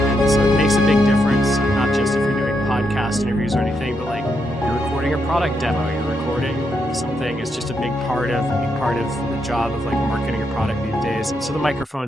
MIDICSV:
0, 0, Header, 1, 12, 480
1, 0, Start_track
1, 0, Tempo, 736196
1, 842, Time_signature, 6, 3, 24, 8
1, 3241, Tempo, 699301
1, 5161, Tempo, 724638
1, 6121, Tempo, 687285
1, 7945, End_track
2, 0, Start_track
2, 0, Title_t, "Flute"
2, 0, Program_c, 0, 73
2, 0, Note_on_c, 0, 92, 77
2, 115, Note_off_c, 0, 92, 0
2, 122, Note_on_c, 0, 92, 68
2, 830, Note_off_c, 0, 92, 0
2, 846, Note_on_c, 0, 92, 67
2, 2054, Note_off_c, 0, 92, 0
2, 7945, End_track
3, 0, Start_track
3, 0, Title_t, "Violin section"
3, 0, Program_c, 1, 48
3, 0, Note_on_c, 1, 77, 106
3, 113, Note_on_c, 1, 80, 106
3, 116, Note_off_c, 1, 77, 0
3, 825, Note_off_c, 1, 80, 0
3, 842, Note_on_c, 1, 77, 78
3, 1569, Note_off_c, 1, 77, 0
3, 2286, Note_on_c, 1, 78, 50
3, 5131, Note_off_c, 1, 78, 0
3, 5162, Note_on_c, 1, 77, 45
3, 7945, Note_off_c, 1, 77, 0
3, 7945, End_track
4, 0, Start_track
4, 0, Title_t, "Oboe"
4, 0, Program_c, 2, 68
4, 0, Note_on_c, 2, 73, 80
4, 113, Note_off_c, 2, 73, 0
4, 117, Note_on_c, 2, 73, 71
4, 827, Note_off_c, 2, 73, 0
4, 837, Note_on_c, 2, 73, 65
4, 2049, Note_off_c, 2, 73, 0
4, 7945, End_track
5, 0, Start_track
5, 0, Title_t, "Violin section"
5, 0, Program_c, 3, 48
5, 0, Note_on_c, 3, 65, 99
5, 117, Note_off_c, 3, 65, 0
5, 117, Note_on_c, 3, 68, 89
5, 827, Note_off_c, 3, 68, 0
5, 850, Note_on_c, 3, 65, 67
5, 1573, Note_off_c, 3, 65, 0
5, 2304, Note_on_c, 3, 70, 58
5, 2989, Note_off_c, 3, 70, 0
5, 3012, Note_on_c, 3, 75, 57
5, 3243, Note_off_c, 3, 75, 0
5, 3251, Note_on_c, 3, 73, 53
5, 3483, Note_on_c, 3, 71, 56
5, 3486, Note_off_c, 3, 73, 0
5, 3721, Note_off_c, 3, 71, 0
5, 3721, Note_on_c, 3, 70, 61
5, 4424, Note_off_c, 3, 70, 0
5, 4444, Note_on_c, 3, 73, 56
5, 4683, Note_off_c, 3, 73, 0
5, 4691, Note_on_c, 3, 71, 52
5, 4926, Note_off_c, 3, 71, 0
5, 4928, Note_on_c, 3, 70, 52
5, 5161, Note_off_c, 3, 70, 0
5, 5171, Note_on_c, 3, 73, 62
5, 5882, Note_on_c, 3, 70, 51
5, 5891, Note_off_c, 3, 73, 0
5, 6116, Note_on_c, 3, 68, 49
5, 6119, Note_off_c, 3, 70, 0
5, 6356, Note_on_c, 3, 70, 61
5, 6362, Note_off_c, 3, 68, 0
5, 7317, Note_on_c, 3, 73, 57
5, 7319, Note_off_c, 3, 70, 0
5, 7554, Note_off_c, 3, 73, 0
5, 7560, Note_on_c, 3, 71, 57
5, 7794, Note_on_c, 3, 70, 58
5, 7795, Note_off_c, 3, 71, 0
5, 7945, Note_off_c, 3, 70, 0
5, 7945, End_track
6, 0, Start_track
6, 0, Title_t, "Clarinet"
6, 0, Program_c, 4, 71
6, 0, Note_on_c, 4, 68, 74
6, 109, Note_off_c, 4, 68, 0
6, 130, Note_on_c, 4, 68, 76
6, 727, Note_off_c, 4, 68, 0
6, 838, Note_on_c, 4, 68, 61
6, 2049, Note_off_c, 4, 68, 0
6, 7945, End_track
7, 0, Start_track
7, 0, Title_t, "Felt piano"
7, 0, Program_c, 5, 0
7, 0, Control_c, 5, 64, 127
7, 0, Note_on_c, 5, 37, 78
7, 0, Note_on_c, 5, 44, 55
7, 0, Note_on_c, 5, 68, 59
7, 121, Note_on_c, 5, 73, 60
7, 269, Note_off_c, 5, 68, 0
7, 365, Note_on_c, 5, 68, 61
7, 503, Note_off_c, 5, 73, 0
7, 610, Note_on_c, 5, 56, 49
7, 749, Note_off_c, 5, 68, 0
7, 820, Note_off_c, 5, 37, 0
7, 852, Note_on_c, 5, 37, 56
7, 856, Control_c, 5, 64, 0
7, 861, Note_off_c, 5, 44, 0
7, 975, Control_c, 5, 64, 127
7, 993, Note_off_c, 5, 56, 0
7, 1091, Note_on_c, 5, 44, 41
7, 1329, Note_on_c, 5, 68, 51
7, 1475, Note_off_c, 5, 44, 0
7, 1572, Note_on_c, 5, 73, 51
7, 1716, Note_off_c, 5, 68, 0
7, 1815, Note_on_c, 5, 68, 43
7, 1959, Note_off_c, 5, 73, 0
7, 2052, Note_on_c, 5, 56, 40
7, 2200, Note_off_c, 5, 68, 0
7, 2271, Note_off_c, 5, 37, 0
7, 2291, Note_off_c, 5, 56, 0
7, 2294, Note_on_c, 5, 39, 52
7, 2295, Note_on_c, 5, 78, 65
7, 2304, Control_c, 5, 64, 0
7, 2399, Control_c, 5, 64, 127
7, 2533, Note_on_c, 5, 66, 34
7, 2625, Note_off_c, 5, 78, 0
7, 2652, Note_on_c, 5, 77, 62
7, 2763, Note_off_c, 5, 77, 0
7, 2771, Note_on_c, 5, 75, 64
7, 2779, Note_on_c, 5, 46, 39
7, 2917, Note_off_c, 5, 66, 0
7, 2993, Note_off_c, 5, 75, 0
7, 3009, Note_on_c, 5, 66, 45
7, 3010, Note_on_c, 5, 80, 76
7, 3155, Note_off_c, 5, 46, 0
7, 3251, Note_on_c, 5, 61, 40
7, 3386, Note_off_c, 5, 66, 0
7, 3499, Note_on_c, 5, 66, 36
7, 3630, Note_off_c, 5, 61, 0
7, 3693, Note_off_c, 5, 39, 0
7, 3693, Note_off_c, 5, 80, 0
7, 3726, Note_on_c, 5, 78, 54
7, 3733, Control_c, 5, 64, 0
7, 3734, Note_on_c, 5, 39, 46
7, 3854, Control_c, 5, 64, 127
7, 3871, Note_off_c, 5, 66, 0
7, 3977, Note_on_c, 5, 61, 38
7, 4208, Note_on_c, 5, 46, 39
7, 4351, Note_off_c, 5, 61, 0
7, 4414, Note_off_c, 5, 78, 0
7, 4441, Note_on_c, 5, 66, 44
7, 4441, Note_on_c, 5, 78, 66
7, 4589, Note_off_c, 5, 46, 0
7, 4696, Note_on_c, 5, 61, 42
7, 4826, Note_off_c, 5, 66, 0
7, 4924, Note_on_c, 5, 66, 37
7, 5073, Note_off_c, 5, 61, 0
7, 5136, Note_off_c, 5, 78, 0
7, 5142, Note_off_c, 5, 39, 0
7, 5164, Note_off_c, 5, 66, 0
7, 5164, Note_on_c, 5, 80, 61
7, 5170, Note_on_c, 5, 37, 48
7, 5174, Control_c, 5, 64, 0
7, 5280, Control_c, 5, 64, 127
7, 5406, Note_on_c, 5, 65, 35
7, 5498, Note_off_c, 5, 80, 0
7, 5529, Note_on_c, 5, 78, 62
7, 5639, Note_off_c, 5, 78, 0
7, 5647, Note_on_c, 5, 77, 70
7, 5651, Note_on_c, 5, 44, 37
7, 5793, Note_off_c, 5, 65, 0
7, 5871, Note_off_c, 5, 77, 0
7, 5881, Note_on_c, 5, 65, 44
7, 5882, Note_on_c, 5, 82, 71
7, 6032, Note_off_c, 5, 44, 0
7, 6126, Note_on_c, 5, 61, 43
7, 6265, Note_off_c, 5, 65, 0
7, 6368, Note_on_c, 5, 65, 38
7, 6513, Note_off_c, 5, 61, 0
7, 6578, Note_off_c, 5, 82, 0
7, 6584, Note_off_c, 5, 37, 0
7, 6612, Note_on_c, 5, 37, 51
7, 6613, Note_on_c, 5, 80, 72
7, 6621, Control_c, 5, 64, 0
7, 6742, Control_c, 5, 64, 127
7, 6754, Note_off_c, 5, 65, 0
7, 6852, Note_on_c, 5, 61, 37
7, 7081, Note_on_c, 5, 44, 38
7, 7230, Note_off_c, 5, 61, 0
7, 7298, Note_off_c, 5, 80, 0
7, 7319, Note_on_c, 5, 65, 43
7, 7320, Note_on_c, 5, 80, 73
7, 7464, Note_off_c, 5, 44, 0
7, 7559, Note_on_c, 5, 61, 43
7, 7703, Note_off_c, 5, 65, 0
7, 7792, Note_on_c, 5, 65, 41
7, 7944, Note_off_c, 5, 61, 0
7, 7945, Note_off_c, 5, 37, 0
7, 7945, Note_off_c, 5, 65, 0
7, 7945, Note_off_c, 5, 80, 0
7, 7945, End_track
8, 0, Start_track
8, 0, Title_t, "Harp"
8, 0, Program_c, 6, 46
8, 0, Note_on_c, 6, 49, 73
8, 0, Note_on_c, 6, 61, 63
8, 0, Note_on_c, 6, 65, 60
8, 0, Note_on_c, 6, 68, 54
8, 1856, Note_off_c, 6, 49, 0
8, 1882, Note_off_c, 6, 61, 0
8, 1912, Note_off_c, 6, 65, 0
8, 1943, Note_off_c, 6, 68, 0
8, 2181, Note_on_c, 6, 51, 42
8, 2208, Note_on_c, 6, 61, 38
8, 2238, Note_on_c, 6, 63, 38
8, 2267, Note_on_c, 6, 66, 37
8, 4802, Note_off_c, 6, 51, 0
8, 4831, Note_off_c, 6, 61, 0
8, 4863, Note_off_c, 6, 63, 0
8, 4893, Note_off_c, 6, 66, 0
8, 5044, Note_on_c, 6, 49, 44
8, 5077, Note_on_c, 6, 61, 32
8, 5108, Note_on_c, 6, 65, 36
8, 5139, Note_on_c, 6, 68, 36
8, 7714, Note_off_c, 6, 49, 0
8, 7748, Note_off_c, 6, 61, 0
8, 7779, Note_off_c, 6, 65, 0
8, 7811, Note_off_c, 6, 68, 0
8, 7921, Note_on_c, 6, 47, 50
8, 7945, Note_off_c, 6, 47, 0
8, 7945, End_track
9, 0, Start_track
9, 0, Title_t, "French horn section"
9, 0, Program_c, 7, 60
9, 0, Note_on_c, 7, 56, 81
9, 0, Note_on_c, 7, 61, 78
9, 94, Note_off_c, 7, 61, 0
9, 95, Note_off_c, 7, 56, 0
9, 124, Note_on_c, 7, 61, 69
9, 125, Note_on_c, 7, 56, 79
9, 830, Note_off_c, 7, 61, 0
9, 831, Note_off_c, 7, 56, 0
9, 848, Note_on_c, 7, 61, 57
9, 851, Note_on_c, 7, 56, 62
9, 2055, Note_off_c, 7, 61, 0
9, 2056, Note_off_c, 7, 56, 0
9, 7945, End_track
10, 0, Start_track
10, 0, Title_t, "Viola section"
10, 0, Program_c, 8, 48
10, 0, Note_on_c, 8, 68, 76
10, 9, Note_on_c, 8, 53, 67
10, 122, Note_off_c, 8, 53, 0
10, 127, Note_on_c, 8, 49, 61
10, 241, Note_off_c, 8, 49, 0
10, 243, Note_on_c, 8, 53, 68
10, 357, Note_on_c, 8, 56, 62
10, 360, Note_off_c, 8, 53, 0
10, 478, Note_off_c, 8, 56, 0
10, 482, Note_on_c, 8, 61, 57
10, 601, Note_off_c, 8, 61, 0
10, 604, Note_on_c, 8, 56, 64
10, 723, Note_off_c, 8, 56, 0
10, 723, Note_on_c, 8, 53, 57
10, 842, Note_on_c, 8, 49, 59
10, 843, Note_off_c, 8, 53, 0
10, 955, Note_off_c, 8, 49, 0
10, 966, Note_on_c, 8, 53, 58
10, 1082, Note_on_c, 8, 56, 51
10, 1086, Note_off_c, 8, 53, 0
10, 1204, Note_off_c, 8, 56, 0
10, 1210, Note_on_c, 8, 61, 50
10, 1322, Note_on_c, 8, 56, 54
10, 1329, Note_off_c, 8, 61, 0
10, 1445, Note_off_c, 8, 56, 0
10, 1445, Note_on_c, 8, 53, 49
10, 1562, Note_on_c, 8, 49, 49
10, 1567, Note_off_c, 8, 53, 0
10, 1687, Note_off_c, 8, 49, 0
10, 1690, Note_on_c, 8, 53, 52
10, 1812, Note_off_c, 8, 53, 0
10, 1815, Note_on_c, 8, 56, 47
10, 1934, Note_on_c, 8, 61, 46
10, 1935, Note_off_c, 8, 56, 0
10, 2050, Note_on_c, 8, 56, 50
10, 2055, Note_off_c, 8, 61, 0
10, 2129, Note_off_c, 8, 68, 0
10, 2165, Note_on_c, 8, 53, 44
10, 2172, Note_off_c, 8, 56, 0
10, 2286, Note_on_c, 8, 73, 52
10, 2287, Note_off_c, 8, 53, 0
10, 2290, Note_on_c, 8, 61, 54
10, 5131, Note_off_c, 8, 73, 0
10, 5133, Note_off_c, 8, 61, 0
10, 5156, Note_on_c, 8, 61, 46
10, 5158, Note_on_c, 8, 73, 53
10, 7945, Note_off_c, 8, 61, 0
10, 7945, Note_off_c, 8, 73, 0
10, 7945, End_track
11, 0, Start_track
11, 0, Title_t, "Cello section"
11, 0, Program_c, 10, 48
11, 114, Note_on_c, 10, 44, 82
11, 718, Note_off_c, 10, 44, 0
11, 838, Note_on_c, 10, 49, 68
11, 1445, Note_off_c, 10, 49, 0
11, 1566, Note_on_c, 10, 44, 65
11, 2173, Note_off_c, 10, 44, 0
11, 2291, Note_on_c, 10, 51, 57
11, 5134, Note_off_c, 10, 51, 0
11, 5164, Note_on_c, 10, 49, 58
11, 7945, Note_off_c, 10, 49, 0
11, 7945, End_track
12, 0, Start_track
12, 0, Title_t, "Double bass section"
12, 0, Program_c, 11, 48
12, 119, Note_on_c, 11, 32, 82
12, 721, Note_off_c, 11, 32, 0
12, 845, Note_on_c, 11, 37, 66
12, 1449, Note_off_c, 11, 37, 0
12, 1568, Note_on_c, 11, 32, 64
12, 2174, Note_off_c, 11, 32, 0
12, 2298, Note_on_c, 11, 39, 56
12, 5137, Note_off_c, 11, 39, 0
12, 5169, Note_on_c, 11, 37, 49
12, 7945, Note_off_c, 11, 37, 0
12, 7945, End_track
0, 0, End_of_file